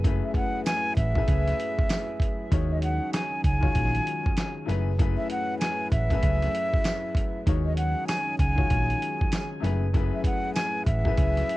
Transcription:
Already playing: fingered electric bass F#1, analog synth pad F#3 A3 E4 G#4 B4
0.04 upright piano F#2 A3 E4 G#4 B4, kick, closed hi-hat
0.24 flute E5
0.34 flute F#5, kick, closed hi-hat
0.65 flute G#5, snare, closed hi-hat, tambourine
0.96 fingered electric bass A1, flute E5, kick, closed hi-hat
1.15 upright piano F#2 A3 E4 G#4 B4, kick
1.28 fingered electric bass C#2, kick, closed hi-hat
1.47 snare, closed hi-hat
1.60 closed hi-hat
1.79 kick
1.90 snare, closed hi-hat, tambourine
2.20 kick, closed hi-hat
2.50 fingered electric bass D#2, analog synth pad D#3 F#3 C#4 D#4, upright piano D#3 G#3 D#4 F#4 C#5, kick, closed hi-hat
2.71 flute D#5
2.82 flute F#5, closed hi-hat
3.13 flute G#5, snare, closed hi-hat, tambourine
3.44 fingered electric bass C#2, flute G#5, kick, closed hi-hat
3.61 upright piano D#3 G#3 F4 F#4 C#5, kick
3.75 fingered electric bass A#1, kick, closed hi-hat
3.95 closed hi-hat
4.07 closed hi-hat
4.26 kick
4.37 snare, closed hi-hat, tambourine
4.65 fingered electric bass F#1, upright piano F#2 A3 E4 G#4 B4, analog synth pad F#3 A3 E4 B4, snare, closed hi-hat
4.98 upright piano F#2 A3 E4 G#4 B4, kick, closed hi-hat
5.17 flute E5
5.30 flute F#5, closed hi-hat
5.59 flute G#5, snare, closed hi-hat, tambourine
5.91 fingered electric bass A1, flute E5, kick, closed hi-hat
6.10 upright piano F#2 A3 E4 G#4 B4, kick, closed hi-hat
6.23 fingered electric bass C#2, kick, closed hi-hat
6.42 snare, closed hi-hat
6.55 closed hi-hat
6.74 kick
6.84 snare, closed hi-hat, tambourine
7.15 kick, closed hi-hat
7.46 fingered electric bass D#2, upright piano D#3 G#3 D#4 F#4 C#5, analog synth pad D#3 F#3 C#4 D#4 G#4, kick, closed hi-hat
7.66 flute D#5
7.77 flute F#5, closed hi-hat
8.07 flute G#5, snare, closed hi-hat, tambourine
8.38 fingered electric bass C#2, flute G#5, kick, closed hi-hat
8.56 upright piano D#3 G#3 F4 F#4 C#5, kick
8.70 fingered electric bass A#1, kick, closed hi-hat
8.90 closed hi-hat
9.02 closed hi-hat
9.21 kick
9.32 snare, closed hi-hat, tambourine
9.60 fingered electric bass F#1, upright piano F#2 A3 E4 G#4 B4, analog synth pad F#3 A3 E4 B4, snare, closed hi-hat
9.93 upright piano F#2 A3 E4 G#4 B4, kick, closed hi-hat
10.14 flute E5
10.24 flute F#5, kick, closed hi-hat
10.55 flute G#5, snare, closed hi-hat, tambourine
10.86 fingered electric bass A1, flute E5, kick, closed hi-hat
11.05 upright piano F#2 A3 E4 G#4 B4, kick
11.18 fingered electric bass C#2, kick, closed hi-hat
11.37 snare, closed hi-hat
11.50 closed hi-hat

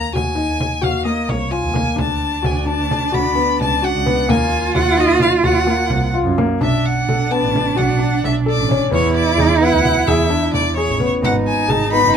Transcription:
Already playing: violin A#5
0.13 double bass D#2, felt piano F#4, violin G#5, frame drum
0.35 felt piano D#4
0.48 double bass D#2
0.60 frame drum
0.81 double bass D#2, felt piano F#4, violin F5, frame drum
1.05 felt piano A#3, violin D#5
1.28 double bass C2, violin C#5, frame drum
1.51 felt piano F4, violin G#5
1.62 double bass D#2
1.74 felt piano A#3, frame drum
1.96 double bass D2, felt piano D4, cello D4, frame drum
2.01 violin A5
2.42 double bass D2, felt piano F#4, violin G#5, frame drum
2.66 felt piano D4, violin A5
2.78 double bass D2
2.91 frame drum
3.12 double bass D2, felt piano F#4, violin B5, frame drum
3.35 felt piano B3
3.59 double bass C#2, violin A5, frame drum
3.82 felt piano F#4, violin F#5
3.95 double bass C#2
4.06 felt piano B3, frame drum
4.27 double bass D#2, felt piano A#3, cello F4, violin G#5, frame drum
4.74 double bass D#2, felt piano F#4, violin F#5, frame drum
4.97 felt piano D#4, violin D#5
5.09 double bass D#2
5.20 violin F5, frame drum
5.44 double bass D#2, felt piano F#4, violin F#5, frame drum
5.67 felt piano A#3
5.89 double bass C2, frame drum
6.14 felt piano F4
6.24 double bass F#2
6.38 felt piano A#3, frame drum
6.60 double bass B1, cello D4, felt piano D4, violin E5, frame drum
6.86 violin F#5
7.07 double bass B1, felt piano A4, frame drum
7.31 felt piano B3, violin A5
7.41 double bass A1
7.55 frame drum
7.75 double bass B1, felt piano F#4, violin F#5, frame drum
7.99 felt piano D4
8.21 double bass B1, violin E5, frame drum
8.46 felt piano A4, violin D5
8.56 double bass A1
8.69 felt piano C#4, frame drum
8.91 double bass E2, felt piano B3, cello E4, violin C#5, frame drum
9.16 violin D5
9.37 double bass E2, felt piano G#4, frame drum
9.61 felt piano B3, violin F#5
9.71 double bass D2
9.85 frame drum
10.06 double bass E2, felt piano G#4, violin E5, frame drum
10.30 felt piano D4
10.53 double bass E2, violin D5, frame drum
10.76 felt piano G#4, violin C#5, frame drum
10.87 double bass A1
11.00 felt piano B3, frame drum
11.22 double bass G#1, felt piano B3, cello D#4, violin F#5, frame drum
11.46 violin G#5, frame drum
11.68 double bass G#1, felt piano G#4, violin A5, frame drum
11.93 felt piano B3, violin B5
12.03 double bass F#1

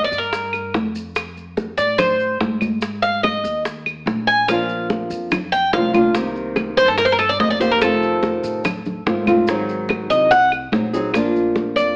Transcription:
0.04 cuban tres D5
0.11 upright bass G2, high bongo, high conga, maracas
0.18 cuban tres A#4
0.33 high bongo, high conga, maracas
0.53 high bongo, high conga, claves, maracas
0.74 upright bass F2, high bongo, low bongo, high conga, maracas
0.95 high conga, maracas
1.16 high bongo, high conga, claves, maracas
1.36 high conga, maracas
1.57 high bongo, high conga, maracas
1.77 upright bass A2, cuban tres D5, high conga, maracas
1.98 cuban tres C5, high bongo, high conga, low conga, claves, maracas
2.20 high conga, maracas
2.40 upright bass G#2, high bongo, low bongo, high conga, maracas
2.61 high conga, claves, maracas
2.81 high bongo, high conga, maracas
3.02 cuban tres F5, high bongo, high conga, maracas
3.23 cuban tres D#5, high bongo, high conga, claves, maracas
3.44 upright bass D#2, high bongo, high conga, maracas
3.65 high bongo, high conga, maracas
3.86 high bongo, high conga, claves, maracas
4.06 upright bass A#1, high bongo, low bongo, high conga, maracas
4.27 cuban tres G#5, high conga, maracas
4.48 nylon-string guitar F3 A#3 D4 F4, cuban tres F5, high bongo, high conga, claves, maracas
4.69 high conga, maracas
4.90 high bongo, high conga, maracas
5.10 upright bass F2, high conga, maracas
5.31 muted nylon-string guitar stroke, high bongo, high conga, low conga, claves, maracas
5.52 cuban tres G5, high conga, maracas
5.73 upright bass C2, nylon-string guitar F3 A#3 D4 F4, cuban tres F5, high bongo, low bongo, high conga, maracas
5.93 nylon-string guitar A#3 D4 F4, high conga, claves, maracas
6.14 nylon-string guitar C3 D#3 A#3 C4 G4, high bongo, high conga, maracas
6.35 high bongo, high conga, maracas
6.56 high bongo, high conga, claves, maracas
6.77 upright bass G2, cuban tres C5, high bongo, high conga, maracas
6.88 cuban tres A4
6.98 cuban tres A#4, muted nylon-string guitar stroke, high bongo, high conga, maracas
7.05 cuban tres C5
7.12 cuban tres A#4
7.19 cuban tres A4, high bongo, high conga, claves, maracas
7.29 cuban tres D5
7.39 upright bass F2, nylon-string guitar D#3 A#3 C4 G4, cuban tres D#5, high bongo, low bongo, high conga, maracas
7.50 cuban tres D5
7.60 nylon-string guitar D#3 A#3 C4 G4, cuban tres C5, high conga, maracas
7.71 cuban tres A#4
7.81 nylon-string guitar C3 D#3 A3 C4 F4, cuban tres A4, high bongo, high conga, claves, maracas
8.03 high conga, maracas
8.23 high bongo, high conga, maracas
8.43 upright bass A2, high conga, maracas
8.64 muted nylon-string guitar stroke, high bongo, high conga, low conga, claves, maracas
8.85 high conga, low conga, maracas
9.06 upright bass G#2, nylon-string guitar D#3 A3 C4 F4, high bongo, low bongo, high conga, maracas
9.27 nylon-string guitar D#3 A3 C4 F4, high conga, claves, maracas
9.47 nylon-string guitar D#3 F#3 C4 D#4 G#4, high bongo, high conga, maracas
9.69 high bongo, high conga, maracas
9.89 high bongo, high conga, claves, maracas
10.10 upright bass C2, cuban tres D#5, high bongo, high conga, maracas
10.31 cuban tres F#5, muted nylon-string guitar stroke, high bongo, high conga, maracas
10.52 high bongo, high conga, claves, maracas
10.72 upright bass A#1, nylon-string guitar F#3 C4 D#4 G#4, high bongo, low bongo, high conga, maracas
10.93 nylon-string guitar F#3 C4 D#4 G#4, high conga, maracas
11.14 nylon-string guitar F3 A#3 D4 F4, high bongo, high conga, claves, maracas
11.35 high conga, maracas
11.56 high bongo, high conga, maracas
11.76 upright bass F2, cuban tres D5, high conga, maracas

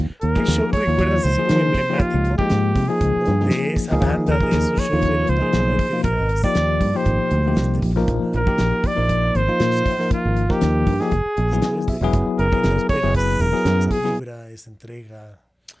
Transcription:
0.10 muted fretless electric bass stroke
0.21 fretless electric bass D#2, trumpet A#4, closed hi-hat
0.36 tine electric piano F3 A#3 D#4 G#4, kick
0.48 fretless electric bass D#2, snare, closed hi-hat
0.73 trumpet C#5, muted fretless electric bass stroke, kick, open hi-hat
0.87 fretless electric bass D#2, tine electric piano F3 A#3 D#4 F4
0.99 kick, closed hi-hat
1.24 fretless electric bass C#2, trumpet C5, closed hi-hat
1.38 tine electric piano F3 A#3 D#4 G#4
1.49 fretless electric bass D#3, snare, closed hi-hat
1.74 kick, open hi-hat
1.89 tine electric piano F3 A#3 D#4 G4
1.99 trumpet F4, kick, closed hi-hat
2.14 fretless electric bass C#2
2.25 closed hi-hat
2.38 tine electric piano F3 G#3 A#3 D#4, trumpet G4, kick
2.50 fretless electric bass G#2, snare, closed hi-hat
2.76 fretless electric bass C3, kick, snare, open hi-hat
2.88 tine electric piano F3 A#3 D#4 G#4, trumpet G#4
3.01 fretless electric bass C#2, kick, closed hi-hat
3.16 muted fretless electric bass stroke
3.26 fretless electric bass G2, snare, closed hi-hat
3.40 tine electric piano F3 A#3 D#4 G#4, snare
3.50 snare, closed hi-hat
3.76 kick, open hi-hat
3.90 fretless electric bass C#2, tine electric piano F3 A#3 D#4 G#4, snare
4.02 fretless electric bass D#2, kick, closed hi-hat
4.17 muted fretless electric bass stroke
4.27 fretless electric bass D#2, closed hi-hat
4.31 trumpet A#4
4.40 tine electric piano F3 A#3 D#4 G#4, kick
4.51 fretless electric bass D#2, snare, closed hi-hat
4.77 trumpet C#5, muted fretless electric bass stroke, kick, open hi-hat
4.91 fretless electric bass D#2, tine electric piano F3 A#3 D#4 F4
5.02 kick, closed hi-hat
5.27 fretless electric bass C#2, trumpet C5, closed hi-hat
5.41 tine electric piano F3 A#3 D#4 G#4
5.53 fretless electric bass B1, snare, closed hi-hat
5.79 kick, open hi-hat
5.92 tine electric piano F3 A#3 D#4 F4
6.04 fretless electric bass A#1, trumpet A#4, kick, closed hi-hat
6.19 fretless electric bass G#1
6.29 closed hi-hat
6.43 tine electric piano F3 A#3 D#4 G4, trumpet D5, kick
6.55 fretless electric bass D#2, snare, closed hi-hat
6.81 fretless electric bass G2, kick, open hi-hat
6.94 tine electric piano F3 A#3 D#4 G4, trumpet C5
7.06 fretless electric bass G#1, kick, closed hi-hat
7.31 fretless electric bass D2, closed hi-hat
7.46 tine electric piano F3 A#3 D#4 G4
7.56 fretless electric bass C2, snare, closed hi-hat
7.82 fretless electric bass A#1, kick, open hi-hat
7.96 tine electric piano F3 A#3 D#4 A#4, snare
8.08 fretless electric bass A#1, kick, closed hi-hat
8.23 muted fretless electric bass stroke
8.33 fretless electric bass A#1, trumpet A#4, closed hi-hat
8.47 tine electric piano F3 A#3 D#4 G4, kick
8.58 fretless electric bass A#1, snare, closed hi-hat
8.83 trumpet D5, muted fretless electric bass stroke, kick, open hi-hat
8.95 fretless electric bass A#1, tine electric piano F3 A#3 D#4 A#4
9.09 kick, closed hi-hat
9.35 fretless electric bass G#1, trumpet C5, closed hi-hat
9.47 tine electric piano F3 A#3 D#4 F4
9.60 fretless electric bass A#2, snare, closed hi-hat
9.86 kick, open hi-hat
9.99 tine electric piano F3 A#3 D#4 A#4, snare
10.11 trumpet F4, kick, closed hi-hat
10.25 fretless electric bass G#1
10.37 closed hi-hat
10.49 tine electric piano F3 A#3 D#4 A#4, trumpet G4, kick, snare
10.61 fretless electric bass D#2, snare, closed hi-hat
10.86 fretless electric bass G2, kick, open hi-hat
11.00 tine electric piano F3 A#3 D#4 G4, trumpet G#4, snare
11.11 fretless electric bass F#1, kick, closed hi-hat
11.37 fretless electric bass A#1, closed hi-hat
11.52 tine electric piano F#3 B3 E4 G#4
11.62 tine electric piano G#5, snare, closed hi-hat
11.87 tine electric piano E5, kick, open hi-hat
12.01 fretless electric bass E1, tine electric piano F#3 B3 E4 G#4
12.13 fretless electric bass F#1, kick, closed hi-hat
12.27 muted fretless electric bass stroke
12.39 fretless electric bass F#1, trumpet A#4, closed hi-hat
12.52 tine electric piano F#3 B3 E4 G#4, kick
12.63 fretless electric bass F#1, snare, closed hi-hat
12.89 trumpet C#5, muted fretless electric bass stroke, kick, open hi-hat
13.02 fretless electric bass F#1, tine electric piano F#3 B3 E4 G#4
13.14 trumpet B4, kick, closed hi-hat
13.29 snare
13.39 fretless electric bass E1, trumpet A#4, closed hi-hat
13.52 tine electric piano F#3 B3 E4 G#4, snare
13.65 fretless electric bass F#2, snare, closed hi-hat
13.87 trumpet A#4
13.91 trumpet G#4, kick, open hi-hat
14.04 tine electric piano F#3 B3 E4 G#4, snare

